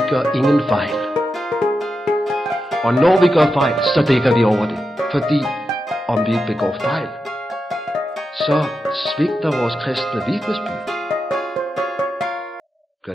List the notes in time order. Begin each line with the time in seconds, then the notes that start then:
Already playing: D#4 G#4
0.00 C5 D#5
0.25 C#5
0.43 D#4 G#4 C5 D#5
0.69 D#5
0.88 D#4 G#4 C5 D#5
0.92 C5
1.16 A#4
1.34 F4 G#4 C5 F5
1.52 A#4
1.62 G#4
1.80 F4 G#4 C5 F5
2.07 G#4
2.26 F4 G#4 C5 F5 G#5
2.46 G5
2.50 G#4 C5 F5
2.71 G#4 A#4 D5 F5
2.97 D#5
3.15 G#4 A#4 D5 F5
3.40 A#4 D5 F5
3.60 G#4 A#4 D5 F5
3.78 D5
3.83 A#4 C5 D5 F5
4.06 G4 A#4 D#5 F5
4.31 A#4
4.51 G4 A#4 D#5 F5
4.76 A#4 D#5 F5
4.97 G4 A#4 C#5 D#5 F5
5.21 A#4 D#5 F5
5.42 C5 D#5 G#5 A#5
5.69 G5
5.87 C5 D#5 G#5 A#5
5.91 F5
6.17 D#5
6.32 C5 D#5 G#5 A#5
6.37 F5
6.58 D#5 G#5 A#5
6.80 G#4 C#5 F5 G#5
6.84 C#5
7.25 G#4 C#5 F5 G#5
7.50 C#5 F5 G#5
7.70 G#4 C#5 F5 G#5
7.88 F5
7.95 D#5
8.16 C#5 D#5 G5 A#5
8.40 D#5
8.51 C#5
8.62 C#5 D#5 G5 A#5
8.85 C#5
9.05 C#5 D#5 G5 A#5
9.28 G#4
9.51 G#4 C5 D#5 F5
9.96 G#4 C5 D#5 F5
10.20 C5 D#5 F5
10.41 G#4 C5 D#5 F5
10.66 C5 D#5 F5
10.87 F4 G#4 C#5 F5
11.11 D#5
11.31 F4 G#4 C#5 F5
11.56 C5
11.76 F4 G#4 C#5 F5
11.99 C#5
12.21 F4 A#4 C#5 F5